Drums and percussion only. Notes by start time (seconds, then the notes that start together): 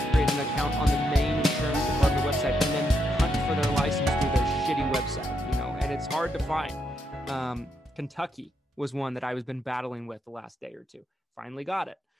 0.14 kick
0.28 snare, clap, closed hi-hat, tambourine
0.57 closed hi-hat
0.72 closed hi-hat
0.87 kick, closed hi-hat
1.15 kick, closed hi-hat
1.44 snare, clap, closed hi-hat, tambourine
1.74 open hi-hat
2.03 kick, closed hi-hat
2.17 closed hi-hat
2.32 closed hi-hat
2.61 snare, clap, closed hi-hat, tambourine
2.90 kick, closed hi-hat
3.19 kick, high tom
3.34 high tom
3.63 mid tom
3.77 clap, mid tom
4.07 floor tom
4.21 floor tom
4.36 kick, closed hi-hat
4.50 closed hi-hat
4.65 closed hi-hat
4.94 cross-stick, closed hi-hat
5.23 closed hi-hat
5.38 closed hi-hat
5.52 kick, closed hi-hat
5.81 kick, closed hi-hat
6.10 cross-stick, closed hi-hat
6.40 kick, closed hi-hat
6.69 closed hi-hat
6.98 closed hi-hat
7.27 cross-stick, closed hi-hat
7.56 kick, closed hi-hat
7.71 closed hi-hat
7.85 kick, high tom
8.00 high tom
8.29 mid tom
8.43 mid tom
8.72 floor tom
8.87 floor tom